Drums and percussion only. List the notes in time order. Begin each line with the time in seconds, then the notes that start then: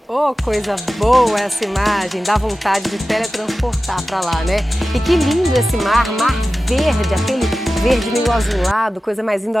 0.39 kick, ride, shaker
0.53 ride, shaker
0.64 ride
0.78 shaker
0.88 snare, ride, shaker
1.02 kick, high conga, shaker
1.13 snare, ride
1.27 snare, shaker
1.37 ride, shaker
1.52 shaker
1.62 ride
1.76 kick, shaker
1.85 snare, ride, shaker
2.01 shaker
2.11 ride
2.25 ride, shaker
2.36 kick, ride, shaker
2.49 ride, shaker
2.61 ride
2.75 ride, shaker
2.85 snare, ride, shaker
3.00 high conga, shaker
3.09 snare, ride
3.24 shaker
3.34 ride, shaker
3.48 snare, shaker
3.59 kick, ride
3.73 kick, shaker
3.83 shaker
3.97 high conga, shaker
4.08 ride
4.22 shaker
4.33 kick, ride, shaker
4.47 ride, shaker
4.58 ride
4.72 shaker
4.81 snare, ride, shaker
4.95 kick, high conga, shaker
5.06 snare, ride
5.21 snare, shaker
5.31 ride, shaker
5.45 shaker
5.55 ride
5.69 kick, shaker
5.80 snare, ride, shaker
5.94 shaker
6.05 ride
6.19 ride, shaker
6.29 kick, ride, shaker
6.43 ride, shaker
6.54 ride
6.68 ride, shaker
6.78 snare, ride, shaker
6.92 high conga, shaker
7.04 ride
7.16 snare, shaker
7.27 ride, shaker
7.42 snare, shaker
7.52 snare, ride
7.66 snare, ride, high conga, shaker
7.76 snare, ride, shaker
7.90 snare, ride, high conga, shaker
8.02 ride
8.16 shaker
8.25 kick, crash, ride, shaker
8.40 ride, shaker
8.51 ride
8.65 shaker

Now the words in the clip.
Oh, coisa boa essa imagem, dá vontade de teletransportar para lá, né? E que lindo esse mar, mar verde, aquele verde meio azulado, coisa mais linda, a